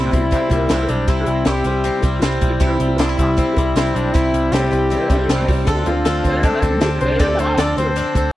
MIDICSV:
0, 0, Header, 1, 6, 480
1, 0, Start_track
1, 0, Key_signature, 0, "major"
1, 0, Tempo, 382166
1, 1362, Time_signature, 4, 2, 24, 8
1, 10442, End_track
2, 0, Start_track
2, 0, Title_t, "Flugelhorn"
2, 0, Program_c, 0, 56
2, 150, Note_on_c, 0, 64, 84
2, 1124, Note_on_c, 0, 62, 77
2, 1143, Note_off_c, 0, 64, 0
2, 1360, Note_on_c, 0, 64, 85
2, 1379, Note_off_c, 0, 62, 0
2, 1835, Note_off_c, 0, 64, 0
2, 1842, Note_on_c, 0, 67, 94
2, 2752, Note_off_c, 0, 67, 0
2, 3990, Note_on_c, 0, 64, 82
2, 4961, Note_on_c, 0, 62, 82
2, 4980, Note_off_c, 0, 64, 0
2, 5187, Note_on_c, 0, 64, 94
2, 5205, Note_off_c, 0, 62, 0
2, 5687, Note_on_c, 0, 67, 86
2, 5706, Note_off_c, 0, 64, 0
2, 6886, Note_off_c, 0, 67, 0
2, 7367, Note_on_c, 0, 65, 72
2, 8099, Note_on_c, 0, 69, 81
2, 8118, Note_off_c, 0, 65, 0
2, 8554, Note_off_c, 0, 69, 0
2, 8561, Note_on_c, 0, 69, 76
2, 8670, Note_off_c, 0, 69, 0
2, 8805, Note_on_c, 0, 72, 96
2, 9046, Note_on_c, 0, 74, 101
2, 9065, Note_off_c, 0, 72, 0
2, 9301, Note_on_c, 0, 72, 87
2, 9320, Note_off_c, 0, 74, 0
2, 9538, Note_on_c, 0, 74, 88
2, 9557, Note_off_c, 0, 72, 0
2, 9763, Note_off_c, 0, 74, 0
2, 9770, Note_on_c, 0, 72, 82
2, 10442, Note_off_c, 0, 72, 0
2, 10442, End_track
3, 0, Start_track
3, 0, Title_t, "Twelve-string acoustic guitar"
3, 0, Program_c, 1, 25
3, 0, Note_on_c, 1, 48, 81
3, 0, Note_on_c, 1, 55, 78
3, 0, Note_on_c, 1, 60, 81
3, 0, Note_on_c, 1, 64, 84
3, 127, Note_off_c, 1, 64, 0
3, 140, Note_off_c, 1, 60, 0
3, 142, Note_on_c, 1, 64, 50
3, 150, Note_off_c, 1, 55, 0
3, 155, Note_off_c, 1, 48, 0
3, 155, Note_on_c, 1, 60, 43
3, 165, Note_on_c, 1, 55, 42
3, 380, Note_off_c, 1, 55, 0
3, 387, Note_on_c, 1, 48, 52
3, 389, Note_off_c, 1, 60, 0
3, 391, Note_off_c, 1, 64, 0
3, 395, Note_on_c, 1, 55, 54
3, 404, Note_on_c, 1, 60, 54
3, 415, Note_on_c, 1, 64, 53
3, 610, Note_off_c, 1, 64, 0
3, 625, Note_on_c, 1, 64, 49
3, 626, Note_off_c, 1, 60, 0
3, 634, Note_off_c, 1, 48, 0
3, 638, Note_off_c, 1, 55, 0
3, 641, Note_on_c, 1, 60, 48
3, 653, Note_on_c, 1, 55, 41
3, 861, Note_off_c, 1, 55, 0
3, 866, Note_off_c, 1, 60, 0
3, 866, Note_on_c, 1, 48, 80
3, 873, Note_off_c, 1, 64, 0
3, 876, Note_on_c, 1, 55, 80
3, 881, Note_on_c, 1, 60, 81
3, 889, Note_on_c, 1, 64, 82
3, 1336, Note_off_c, 1, 48, 0
3, 1342, Note_off_c, 1, 55, 0
3, 1348, Note_off_c, 1, 64, 0
3, 1351, Note_on_c, 1, 48, 73
3, 1357, Note_on_c, 1, 55, 77
3, 1359, Note_off_c, 1, 60, 0
3, 1363, Note_on_c, 1, 64, 81
3, 1365, Note_on_c, 1, 60, 74
3, 1821, Note_off_c, 1, 48, 0
3, 1825, Note_off_c, 1, 55, 0
3, 1834, Note_off_c, 1, 64, 0
3, 1836, Note_on_c, 1, 48, 67
3, 1840, Note_on_c, 1, 55, 79
3, 1841, Note_off_c, 1, 60, 0
3, 1846, Note_on_c, 1, 60, 80
3, 1849, Note_on_c, 1, 64, 75
3, 2059, Note_off_c, 1, 64, 0
3, 2074, Note_off_c, 1, 60, 0
3, 2074, Note_on_c, 1, 64, 53
3, 2079, Note_off_c, 1, 48, 0
3, 2081, Note_off_c, 1, 55, 0
3, 2089, Note_on_c, 1, 60, 48
3, 2099, Note_on_c, 1, 55, 42
3, 2306, Note_off_c, 1, 55, 0
3, 2310, Note_off_c, 1, 60, 0
3, 2311, Note_on_c, 1, 48, 50
3, 2318, Note_off_c, 1, 64, 0
3, 2321, Note_on_c, 1, 55, 58
3, 2325, Note_on_c, 1, 60, 65
3, 2333, Note_on_c, 1, 64, 61
3, 2526, Note_off_c, 1, 64, 0
3, 2542, Note_off_c, 1, 60, 0
3, 2542, Note_on_c, 1, 64, 62
3, 2554, Note_off_c, 1, 55, 0
3, 2557, Note_off_c, 1, 48, 0
3, 2557, Note_on_c, 1, 60, 52
3, 2569, Note_on_c, 1, 55, 46
3, 2776, Note_off_c, 1, 55, 0
3, 2777, Note_off_c, 1, 60, 0
3, 2785, Note_off_c, 1, 64, 0
3, 2785, Note_on_c, 1, 48, 76
3, 2791, Note_on_c, 1, 55, 83
3, 2792, Note_on_c, 1, 60, 86
3, 2800, Note_on_c, 1, 64, 86
3, 3249, Note_off_c, 1, 48, 0
3, 3259, Note_off_c, 1, 55, 0
3, 3264, Note_on_c, 1, 48, 78
3, 3267, Note_off_c, 1, 60, 0
3, 3268, Note_off_c, 1, 64, 0
3, 3272, Note_on_c, 1, 60, 86
3, 3274, Note_on_c, 1, 55, 85
3, 3283, Note_on_c, 1, 64, 94
3, 3729, Note_off_c, 1, 48, 0
3, 3733, Note_off_c, 1, 55, 0
3, 3742, Note_off_c, 1, 64, 0
3, 3744, Note_on_c, 1, 48, 75
3, 3748, Note_on_c, 1, 55, 83
3, 3750, Note_off_c, 1, 60, 0
3, 3755, Note_on_c, 1, 60, 90
3, 3758, Note_on_c, 1, 64, 98
3, 3975, Note_off_c, 1, 64, 0
3, 3988, Note_off_c, 1, 60, 0
3, 3990, Note_on_c, 1, 64, 49
3, 3994, Note_off_c, 1, 48, 0
3, 3995, Note_off_c, 1, 55, 0
3, 4003, Note_on_c, 1, 60, 47
3, 4012, Note_on_c, 1, 55, 46
3, 4226, Note_off_c, 1, 55, 0
3, 4228, Note_off_c, 1, 60, 0
3, 4228, Note_on_c, 1, 48, 53
3, 4237, Note_off_c, 1, 64, 0
3, 4241, Note_on_c, 1, 55, 58
3, 4243, Note_on_c, 1, 60, 62
3, 4252, Note_on_c, 1, 64, 60
3, 4461, Note_off_c, 1, 64, 0
3, 4476, Note_off_c, 1, 48, 0
3, 4477, Note_off_c, 1, 60, 0
3, 4477, Note_on_c, 1, 64, 54
3, 4482, Note_off_c, 1, 55, 0
3, 4492, Note_on_c, 1, 60, 46
3, 4498, Note_on_c, 1, 55, 38
3, 4709, Note_off_c, 1, 55, 0
3, 4714, Note_off_c, 1, 60, 0
3, 4718, Note_on_c, 1, 48, 75
3, 4720, Note_off_c, 1, 64, 0
3, 4724, Note_on_c, 1, 55, 79
3, 4729, Note_on_c, 1, 60, 83
3, 4737, Note_on_c, 1, 64, 90
3, 5181, Note_off_c, 1, 48, 0
3, 5186, Note_off_c, 1, 55, 0
3, 5196, Note_on_c, 1, 48, 67
3, 5201, Note_off_c, 1, 64, 0
3, 5201, Note_on_c, 1, 55, 76
3, 5204, Note_off_c, 1, 60, 0
3, 5209, Note_on_c, 1, 60, 74
3, 5216, Note_on_c, 1, 64, 76
3, 5661, Note_off_c, 1, 48, 0
3, 5669, Note_off_c, 1, 55, 0
3, 5676, Note_on_c, 1, 48, 75
3, 5677, Note_off_c, 1, 64, 0
3, 5684, Note_off_c, 1, 60, 0
3, 5684, Note_on_c, 1, 55, 76
3, 5689, Note_on_c, 1, 60, 74
3, 5692, Note_on_c, 1, 64, 78
3, 5896, Note_off_c, 1, 64, 0
3, 5907, Note_off_c, 1, 60, 0
3, 5911, Note_on_c, 1, 64, 48
3, 5918, Note_off_c, 1, 55, 0
3, 5920, Note_off_c, 1, 48, 0
3, 5922, Note_on_c, 1, 60, 45
3, 5933, Note_on_c, 1, 55, 42
3, 6151, Note_off_c, 1, 55, 0
3, 6156, Note_on_c, 1, 48, 53
3, 6158, Note_off_c, 1, 64, 0
3, 6160, Note_off_c, 1, 60, 0
3, 6166, Note_on_c, 1, 55, 54
3, 6175, Note_on_c, 1, 60, 55
3, 6178, Note_on_c, 1, 64, 61
3, 6385, Note_off_c, 1, 64, 0
3, 6400, Note_off_c, 1, 48, 0
3, 6400, Note_on_c, 1, 64, 60
3, 6403, Note_off_c, 1, 60, 0
3, 6405, Note_off_c, 1, 55, 0
3, 6418, Note_on_c, 1, 60, 51
3, 6429, Note_on_c, 1, 55, 45
3, 6642, Note_off_c, 1, 64, 0
3, 6644, Note_off_c, 1, 55, 0
3, 6647, Note_off_c, 1, 60, 0
3, 6647, Note_on_c, 1, 48, 81
3, 6659, Note_on_c, 1, 55, 74
3, 6662, Note_on_c, 1, 60, 84
3, 6667, Note_on_c, 1, 64, 86
3, 7117, Note_off_c, 1, 48, 0
3, 7122, Note_on_c, 1, 50, 82
3, 7126, Note_off_c, 1, 55, 0
3, 7127, Note_off_c, 1, 60, 0
3, 7131, Note_on_c, 1, 53, 79
3, 7132, Note_on_c, 1, 60, 79
3, 7133, Note_off_c, 1, 64, 0
3, 7138, Note_on_c, 1, 62, 84
3, 7145, Note_on_c, 1, 69, 83
3, 7596, Note_off_c, 1, 53, 0
3, 7598, Note_off_c, 1, 50, 0
3, 7598, Note_off_c, 1, 60, 0
3, 7603, Note_off_c, 1, 69, 0
3, 7603, Note_on_c, 1, 50, 79
3, 7610, Note_off_c, 1, 62, 0
3, 7611, Note_on_c, 1, 53, 74
3, 7613, Note_on_c, 1, 60, 74
3, 7615, Note_on_c, 1, 62, 84
3, 7619, Note_on_c, 1, 69, 81
3, 7824, Note_off_c, 1, 69, 0
3, 7839, Note_on_c, 1, 69, 51
3, 7843, Note_off_c, 1, 62, 0
3, 7844, Note_off_c, 1, 50, 0
3, 7847, Note_off_c, 1, 53, 0
3, 7848, Note_off_c, 1, 60, 0
3, 7858, Note_on_c, 1, 62, 47
3, 7868, Note_on_c, 1, 60, 44
3, 8078, Note_off_c, 1, 60, 0
3, 8078, Note_on_c, 1, 53, 53
3, 8082, Note_off_c, 1, 62, 0
3, 8082, Note_off_c, 1, 69, 0
3, 8093, Note_on_c, 1, 60, 54
3, 8097, Note_on_c, 1, 62, 55
3, 8106, Note_on_c, 1, 69, 66
3, 8301, Note_off_c, 1, 69, 0
3, 8316, Note_on_c, 1, 69, 50
3, 8321, Note_off_c, 1, 53, 0
3, 8322, Note_off_c, 1, 62, 0
3, 8328, Note_off_c, 1, 60, 0
3, 8338, Note_on_c, 1, 62, 42
3, 8348, Note_on_c, 1, 60, 40
3, 8545, Note_off_c, 1, 60, 0
3, 8549, Note_off_c, 1, 62, 0
3, 8550, Note_on_c, 1, 50, 77
3, 8557, Note_on_c, 1, 53, 73
3, 8560, Note_off_c, 1, 69, 0
3, 8561, Note_on_c, 1, 60, 73
3, 8564, Note_on_c, 1, 62, 75
3, 8573, Note_on_c, 1, 69, 75
3, 9024, Note_off_c, 1, 53, 0
3, 9027, Note_off_c, 1, 60, 0
3, 9030, Note_off_c, 1, 50, 0
3, 9035, Note_on_c, 1, 50, 78
3, 9037, Note_off_c, 1, 69, 0
3, 9039, Note_on_c, 1, 53, 79
3, 9041, Note_off_c, 1, 62, 0
3, 9042, Note_on_c, 1, 60, 71
3, 9046, Note_on_c, 1, 62, 71
3, 9052, Note_on_c, 1, 69, 75
3, 9499, Note_off_c, 1, 53, 0
3, 9505, Note_off_c, 1, 60, 0
3, 9508, Note_off_c, 1, 50, 0
3, 9513, Note_on_c, 1, 50, 68
3, 9514, Note_off_c, 1, 69, 0
3, 9514, Note_on_c, 1, 53, 78
3, 9520, Note_off_c, 1, 62, 0
3, 9520, Note_on_c, 1, 60, 76
3, 9525, Note_on_c, 1, 62, 79
3, 9529, Note_on_c, 1, 69, 80
3, 9739, Note_off_c, 1, 69, 0
3, 9750, Note_off_c, 1, 62, 0
3, 9754, Note_on_c, 1, 69, 47
3, 9758, Note_off_c, 1, 50, 0
3, 9758, Note_off_c, 1, 53, 0
3, 9758, Note_off_c, 1, 60, 0
3, 9765, Note_on_c, 1, 62, 43
3, 9773, Note_on_c, 1, 60, 40
3, 9991, Note_off_c, 1, 60, 0
3, 9994, Note_on_c, 1, 53, 55
3, 9999, Note_off_c, 1, 69, 0
3, 10001, Note_off_c, 1, 62, 0
3, 10006, Note_on_c, 1, 60, 53
3, 10016, Note_on_c, 1, 62, 60
3, 10018, Note_on_c, 1, 69, 65
3, 10225, Note_off_c, 1, 69, 0
3, 10238, Note_off_c, 1, 53, 0
3, 10240, Note_on_c, 1, 69, 52
3, 10241, Note_off_c, 1, 62, 0
3, 10244, Note_off_c, 1, 60, 0
3, 10256, Note_on_c, 1, 62, 44
3, 10264, Note_on_c, 1, 60, 46
3, 10442, Note_off_c, 1, 60, 0
3, 10442, Note_off_c, 1, 62, 0
3, 10442, Note_off_c, 1, 69, 0
3, 10442, End_track
4, 0, Start_track
4, 0, Title_t, "Clean electric guitar"
4, 0, Program_c, 2, 27
4, 0, Note_on_c, 2, 48, 74
4, 0, Note_on_c, 2, 55, 52
4, 0, Note_on_c, 2, 60, 59
4, 157, Note_off_c, 2, 55, 0
4, 401, Note_off_c, 2, 60, 0
4, 1125, Note_on_c, 2, 55, 55
4, 1347, Note_off_c, 2, 48, 0
4, 1585, Note_off_c, 2, 55, 0
4, 1600, Note_on_c, 2, 55, 57
4, 2065, Note_off_c, 2, 55, 0
4, 3040, Note_on_c, 2, 55, 55
4, 3514, Note_off_c, 2, 55, 0
4, 3529, Note_on_c, 2, 55, 58
4, 3764, Note_on_c, 2, 62, 64
4, 3883, Note_off_c, 2, 62, 0
4, 3883, Note_on_c, 2, 64, 50
4, 3995, Note_off_c, 2, 55, 0
4, 4969, Note_on_c, 2, 55, 57
4, 5203, Note_off_c, 2, 64, 0
4, 5438, Note_off_c, 2, 55, 0
4, 5453, Note_on_c, 2, 55, 56
4, 5913, Note_off_c, 2, 55, 0
4, 6887, Note_on_c, 2, 55, 53
4, 7173, Note_off_c, 2, 55, 0
4, 7367, Note_on_c, 2, 60, 55
4, 7823, Note_off_c, 2, 60, 0
4, 8802, Note_on_c, 2, 60, 51
4, 9275, Note_off_c, 2, 60, 0
4, 9290, Note_on_c, 2, 60, 58
4, 9758, Note_off_c, 2, 60, 0
4, 10442, End_track
5, 0, Start_track
5, 0, Title_t, "Picked electric bass"
5, 0, Program_c, 3, 34
5, 164, Note_on_c, 3, 36, 78
5, 458, Note_off_c, 3, 36, 0
5, 632, Note_on_c, 3, 36, 88
5, 833, Note_off_c, 3, 36, 0
5, 876, Note_on_c, 3, 36, 81
5, 1075, Note_off_c, 3, 36, 0
5, 1117, Note_on_c, 3, 35, 78
5, 1315, Note_off_c, 3, 35, 0
5, 1353, Note_on_c, 3, 36, 95
5, 1553, Note_off_c, 3, 36, 0
5, 1592, Note_on_c, 3, 36, 80
5, 1793, Note_off_c, 3, 36, 0
5, 1832, Note_on_c, 3, 36, 84
5, 2033, Note_off_c, 3, 36, 0
5, 2067, Note_on_c, 3, 36, 82
5, 2368, Note_off_c, 3, 36, 0
5, 2546, Note_on_c, 3, 36, 90
5, 2750, Note_off_c, 3, 36, 0
5, 2782, Note_on_c, 3, 36, 80
5, 2987, Note_off_c, 3, 36, 0
5, 3034, Note_on_c, 3, 35, 86
5, 3234, Note_off_c, 3, 35, 0
5, 3274, Note_on_c, 3, 36, 99
5, 3474, Note_off_c, 3, 36, 0
5, 3512, Note_on_c, 3, 36, 80
5, 3713, Note_off_c, 3, 36, 0
5, 3740, Note_on_c, 3, 36, 92
5, 3947, Note_off_c, 3, 36, 0
5, 4002, Note_on_c, 3, 36, 73
5, 4298, Note_off_c, 3, 36, 0
5, 4480, Note_on_c, 3, 36, 89
5, 4678, Note_off_c, 3, 36, 0
5, 4714, Note_on_c, 3, 36, 85
5, 4915, Note_off_c, 3, 36, 0
5, 4959, Note_on_c, 3, 35, 88
5, 5158, Note_off_c, 3, 35, 0
5, 5210, Note_on_c, 3, 36, 88
5, 5404, Note_off_c, 3, 36, 0
5, 5441, Note_on_c, 3, 36, 86
5, 5639, Note_off_c, 3, 36, 0
5, 5678, Note_on_c, 3, 36, 83
5, 5877, Note_off_c, 3, 36, 0
5, 5925, Note_on_c, 3, 36, 77
5, 6220, Note_off_c, 3, 36, 0
5, 6404, Note_on_c, 3, 36, 91
5, 6601, Note_off_c, 3, 36, 0
5, 6640, Note_on_c, 3, 36, 75
5, 6838, Note_off_c, 3, 36, 0
5, 6888, Note_on_c, 3, 36, 78
5, 7083, Note_off_c, 3, 36, 0
5, 7122, Note_on_c, 3, 38, 91
5, 7320, Note_off_c, 3, 38, 0
5, 7357, Note_on_c, 3, 38, 84
5, 7557, Note_off_c, 3, 38, 0
5, 7598, Note_on_c, 3, 38, 84
5, 7797, Note_off_c, 3, 38, 0
5, 7846, Note_on_c, 3, 38, 77
5, 8140, Note_off_c, 3, 38, 0
5, 8318, Note_on_c, 3, 38, 93
5, 8517, Note_off_c, 3, 38, 0
5, 8562, Note_on_c, 3, 38, 81
5, 8759, Note_off_c, 3, 38, 0
5, 8808, Note_on_c, 3, 36, 82
5, 9003, Note_off_c, 3, 36, 0
5, 9042, Note_on_c, 3, 38, 99
5, 9239, Note_off_c, 3, 38, 0
5, 9283, Note_on_c, 3, 38, 79
5, 9480, Note_off_c, 3, 38, 0
5, 9514, Note_on_c, 3, 38, 85
5, 9715, Note_off_c, 3, 38, 0
5, 9761, Note_on_c, 3, 38, 75
5, 10057, Note_off_c, 3, 38, 0
5, 10235, Note_on_c, 3, 38, 85
5, 10435, Note_off_c, 3, 38, 0
5, 10442, End_track
6, 0, Start_track
6, 0, Title_t, "Drums"
6, 164, Note_on_c, 9, 36, 74
6, 167, Note_on_c, 9, 42, 54
6, 290, Note_off_c, 9, 36, 0
6, 293, Note_off_c, 9, 42, 0
6, 403, Note_on_c, 9, 36, 83
6, 404, Note_on_c, 9, 42, 65
6, 529, Note_off_c, 9, 36, 0
6, 530, Note_off_c, 9, 42, 0
6, 637, Note_on_c, 9, 36, 83
6, 644, Note_on_c, 9, 42, 57
6, 763, Note_off_c, 9, 36, 0
6, 770, Note_off_c, 9, 42, 0
6, 874, Note_on_c, 9, 42, 66
6, 876, Note_on_c, 9, 38, 85
6, 1000, Note_off_c, 9, 42, 0
6, 1002, Note_off_c, 9, 38, 0
6, 1113, Note_on_c, 9, 42, 60
6, 1238, Note_off_c, 9, 42, 0
6, 1352, Note_on_c, 9, 42, 68
6, 1356, Note_on_c, 9, 36, 104
6, 1477, Note_off_c, 9, 42, 0
6, 1482, Note_off_c, 9, 36, 0
6, 1587, Note_on_c, 9, 42, 66
6, 1713, Note_off_c, 9, 42, 0
6, 1821, Note_on_c, 9, 42, 72
6, 1830, Note_on_c, 9, 38, 85
6, 1947, Note_off_c, 9, 42, 0
6, 1956, Note_off_c, 9, 38, 0
6, 2063, Note_on_c, 9, 42, 57
6, 2189, Note_off_c, 9, 42, 0
6, 2310, Note_on_c, 9, 42, 74
6, 2435, Note_off_c, 9, 42, 0
6, 2550, Note_on_c, 9, 36, 85
6, 2555, Note_on_c, 9, 42, 59
6, 2676, Note_off_c, 9, 36, 0
6, 2681, Note_off_c, 9, 42, 0
6, 2793, Note_on_c, 9, 42, 68
6, 2795, Note_on_c, 9, 38, 85
6, 2919, Note_off_c, 9, 42, 0
6, 2921, Note_off_c, 9, 38, 0
6, 3032, Note_on_c, 9, 42, 60
6, 3039, Note_on_c, 9, 36, 78
6, 3157, Note_off_c, 9, 42, 0
6, 3164, Note_off_c, 9, 36, 0
6, 3264, Note_on_c, 9, 42, 75
6, 3275, Note_on_c, 9, 36, 96
6, 3390, Note_off_c, 9, 42, 0
6, 3401, Note_off_c, 9, 36, 0
6, 3515, Note_on_c, 9, 42, 66
6, 3641, Note_off_c, 9, 42, 0
6, 3759, Note_on_c, 9, 42, 70
6, 3768, Note_on_c, 9, 38, 81
6, 3885, Note_off_c, 9, 42, 0
6, 3893, Note_off_c, 9, 38, 0
6, 4003, Note_on_c, 9, 36, 68
6, 4004, Note_on_c, 9, 42, 57
6, 4129, Note_off_c, 9, 36, 0
6, 4130, Note_off_c, 9, 42, 0
6, 4240, Note_on_c, 9, 42, 71
6, 4243, Note_on_c, 9, 36, 77
6, 4366, Note_off_c, 9, 42, 0
6, 4369, Note_off_c, 9, 36, 0
6, 4483, Note_on_c, 9, 36, 86
6, 4498, Note_on_c, 9, 42, 59
6, 4609, Note_off_c, 9, 36, 0
6, 4623, Note_off_c, 9, 42, 0
6, 4734, Note_on_c, 9, 42, 76
6, 4736, Note_on_c, 9, 38, 89
6, 4859, Note_off_c, 9, 42, 0
6, 4861, Note_off_c, 9, 38, 0
6, 4976, Note_on_c, 9, 42, 60
6, 5101, Note_off_c, 9, 42, 0
6, 5212, Note_on_c, 9, 36, 101
6, 5220, Note_on_c, 9, 42, 76
6, 5337, Note_off_c, 9, 36, 0
6, 5346, Note_off_c, 9, 42, 0
6, 5453, Note_on_c, 9, 42, 62
6, 5578, Note_off_c, 9, 42, 0
6, 5698, Note_on_c, 9, 42, 78
6, 5706, Note_on_c, 9, 38, 88
6, 5823, Note_off_c, 9, 42, 0
6, 5832, Note_off_c, 9, 38, 0
6, 5939, Note_on_c, 9, 42, 57
6, 6064, Note_off_c, 9, 42, 0
6, 6171, Note_on_c, 9, 42, 71
6, 6297, Note_off_c, 9, 42, 0
6, 6405, Note_on_c, 9, 36, 81
6, 6411, Note_on_c, 9, 42, 56
6, 6530, Note_off_c, 9, 36, 0
6, 6537, Note_off_c, 9, 42, 0
6, 6651, Note_on_c, 9, 42, 70
6, 6653, Note_on_c, 9, 38, 88
6, 6777, Note_off_c, 9, 42, 0
6, 6779, Note_off_c, 9, 38, 0
6, 6888, Note_on_c, 9, 46, 61
6, 6889, Note_on_c, 9, 36, 79
6, 7013, Note_off_c, 9, 46, 0
6, 7015, Note_off_c, 9, 36, 0
6, 7119, Note_on_c, 9, 42, 73
6, 7126, Note_on_c, 9, 36, 104
6, 7244, Note_off_c, 9, 42, 0
6, 7252, Note_off_c, 9, 36, 0
6, 7360, Note_on_c, 9, 42, 64
6, 7485, Note_off_c, 9, 42, 0
6, 7601, Note_on_c, 9, 42, 77
6, 7610, Note_on_c, 9, 38, 85
6, 7727, Note_off_c, 9, 42, 0
6, 7735, Note_off_c, 9, 38, 0
6, 7846, Note_on_c, 9, 36, 69
6, 7848, Note_on_c, 9, 42, 52
6, 7971, Note_off_c, 9, 36, 0
6, 7974, Note_off_c, 9, 42, 0
6, 8078, Note_on_c, 9, 42, 71
6, 8084, Note_on_c, 9, 36, 82
6, 8203, Note_off_c, 9, 42, 0
6, 8210, Note_off_c, 9, 36, 0
6, 8319, Note_on_c, 9, 36, 83
6, 8323, Note_on_c, 9, 42, 56
6, 8445, Note_off_c, 9, 36, 0
6, 8448, Note_off_c, 9, 42, 0
6, 8558, Note_on_c, 9, 42, 70
6, 8560, Note_on_c, 9, 38, 91
6, 8683, Note_off_c, 9, 42, 0
6, 8685, Note_off_c, 9, 38, 0
6, 8801, Note_on_c, 9, 42, 59
6, 8927, Note_off_c, 9, 42, 0
6, 9036, Note_on_c, 9, 42, 73
6, 9042, Note_on_c, 9, 36, 104
6, 9162, Note_off_c, 9, 42, 0
6, 9168, Note_off_c, 9, 36, 0
6, 9279, Note_on_c, 9, 42, 67
6, 9405, Note_off_c, 9, 42, 0
6, 9518, Note_on_c, 9, 42, 77
6, 9526, Note_on_c, 9, 38, 93
6, 9643, Note_off_c, 9, 42, 0
6, 9652, Note_off_c, 9, 38, 0
6, 9771, Note_on_c, 9, 42, 60
6, 9897, Note_off_c, 9, 42, 0
6, 10000, Note_on_c, 9, 42, 77
6, 10126, Note_off_c, 9, 42, 0
6, 10240, Note_on_c, 9, 36, 92
6, 10249, Note_on_c, 9, 42, 56
6, 10366, Note_off_c, 9, 36, 0
6, 10375, Note_off_c, 9, 42, 0
6, 10442, End_track
0, 0, End_of_file